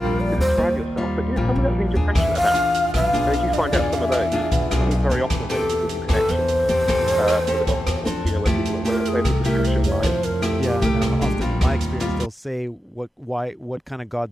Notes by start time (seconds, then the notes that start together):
Already playing: A#2 G3 A#4
0.00 A#1 C4 F4
0.21 D5
0.38 D#2 C5
0.57 D#2 D#3
0.97 G3 C4 F4
1.36 A#1 A#2 G3 C4 F4
1.56 A#1
1.95 D#2 D4 G#4
2.15 E2 E3 E5, kick, cross-stick, closed hi-hat
2.35 F5, closed hi-hat
2.54 D4 F4 G#4, closed hi-hat
2.75 closed hi-hat
2.94 B1 B2 F5, kick, cross-stick, closed hi-hat
3.13 B1 D4 F4 G#4, closed hi-hat
3.33 closed hi-hat
3.52 E2 D5, closed hi-hat
3.72 E2 E3 D4 F4 G#4, kick, cross-stick, closed hi-hat
3.92 F5, closed hi-hat
3.98 E5
4.12 cross-stick, closed hi-hat
4.32 D4 F4 G#4, closed hi-hat
4.51 B1 B2, kick, closed hi-hat
4.71 B1 D4 F4 G#4, cross-stick, closed hi-hat
4.91 closed hi-hat
5.09 E2 C4 G4 A4, closed hi-hat
5.30 E2 E3, kick, cross-stick, closed hi-hat
5.49 C4 G4 A4, closed hi-hat
5.69 closed hi-hat
5.89 closed hi-hat
6.08 E2 E3 C4 G4 A4, kick, cross-stick, closed hi-hat
6.29 E2 C5, closed hi-hat
6.48 closed hi-hat
6.68 E2 C4 G4 A4, closed hi-hat
6.88 E2 E3 C4 G4 A4, kick, cross-stick, closed hi-hat
7.08 closed hi-hat
7.28 cross-stick, closed hi-hat
7.47 C4 G4 A4, closed hi-hat
7.67 E2 E3, kick, closed hi-hat
7.86 E2, cross-stick, closed hi-hat
8.05 F2 C4 D4 A4, closed hi-hat
8.25 F2, closed hi-hat
8.46 F2 F3 A3 E4 G4, kick, cross-stick, closed hi-hat
8.65 closed hi-hat
8.84 A3 E4 G4, closed hi-hat
8.89 A#4
9.05 G#4, closed hi-hat
9.24 C2 C3, kick, cross-stick, closed hi-hat
9.29 A4
9.44 C2 A3 E4 G4 A#4, closed hi-hat
9.64 C5, closed hi-hat
9.83 F2 C#5, closed hi-hat
10.02 F2 F3, kick, cross-stick, closed hi-hat
10.07 C5
10.23 A#4, closed hi-hat
10.41 A3 E4 G4 A4, cross-stick, closed hi-hat
10.63 G4, closed hi-hat
10.81 C2 C3 A3 E4 G4 A#4, kick, closed hi-hat
10.89 A4
11.01 C2, cross-stick, closed hi-hat
11.21 A#1 G#3 D4 G4, closed hi-hat
11.39 A#1 G3 C4 F4, closed hi-hat
11.61 D#2 D#3, kick, cross-stick, closed hi-hat
11.81 closed hi-hat
12.00 G3 C4 F4, closed hi-hat
12.20 closed hi-hat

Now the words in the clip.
to describe yourself. But, you know, tell me about the things you're passionate about. And as you find out some of those, I think very often those will give you connections Yeah. uh, for the gospel once you know where people where, where people's passion lies. Yeah, and uh, often in my experience, they'll say what why what kind of God